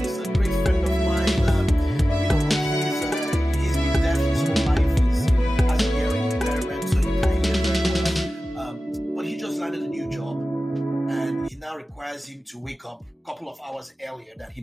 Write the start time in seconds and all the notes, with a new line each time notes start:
Already playing: A3
0.04 C#3 F#3 E4 F#4, closed hi-hat
0.25 F#3, closed hi-hat
0.35 F#1, kick
0.45 E4 C#5, closed hi-hat
0.66 C#2 F#4, kick, cross-stick, closed hi-hat
0.86 F#3 E5, closed hi-hat
1.07 E4
1.17 closed hi-hat
1.27 F#4, snare
1.38 F#2, kick
1.48 F#2, kick, cross-stick, open hi-hat
1.68 D2 D3 D4, kick, closed hi-hat
1.89 D3
1.99 F#2, kick, closed hi-hat
2.10 D5 E5
2.30 D3 D4, kick, cross-stick, closed hi-hat
2.40 closed hi-hat
2.51 F#4 F#5, snare
2.81 closed hi-hat
2.92 D4
3.02 closed hi-hat
3.12 D5, cross-stick, closed hi-hat
3.17 closed hi-hat
3.23 closed hi-hat
3.28 closed hi-hat
3.33 C#2 C#3 G#3 B3 E4, closed hi-hat
3.53 C#3, closed hi-hat
3.74 C#4 E5, closed hi-hat
3.95 C#2 E4, kick, cross-stick, closed hi-hat
4.15 C#3 C#5, closed hi-hat
4.35 E3 C#4
4.46 closed hi-hat
4.51 C#2
4.56 E4, snare
4.66 C#2, kick
4.77 C#2, kick, cross-stick
4.97 A1 C#3 A3 B3, kick, closed hi-hat
5.18 E3
5.28 A1, kick, closed hi-hat
5.38 B4
5.59 A1 B3, kick, cross-stick, closed hi-hat
5.69 closed hi-hat
5.79 A4 C#5, snare
6.10 A2, closed hi-hat
6.20 B3
6.31 closed hi-hat
6.36 A1
6.41 B4, cross-stick, closed hi-hat
6.46 closed hi-hat
6.51 closed hi-hat
6.56 closed hi-hat
6.62 F#3 F#4, closed hi-hat
6.82 F#3, closed hi-hat
6.92 F#1, kick
7.03 E4 C#5, closed hi-hat
7.23 C#2 F#4, kick, cross-stick, closed hi-hat
7.43 F#3 E5, snare, closed hi-hat
7.54 snare
7.64 E4, snare
7.75 snare, closed hi-hat
7.85 F#4, snare
7.95 snare
8.05 snare, open hi-hat
8.16 snare
8.26 D3 F#3 A3 D4 E4
8.67 D5
8.87 D4
9.08 F#4
9.49 D4
9.90 C#3 G#3 B3 E4
10.11 C#3
10.31 C#4
10.52 E4
10.72 C#3
10.93 C#4
11.13 E4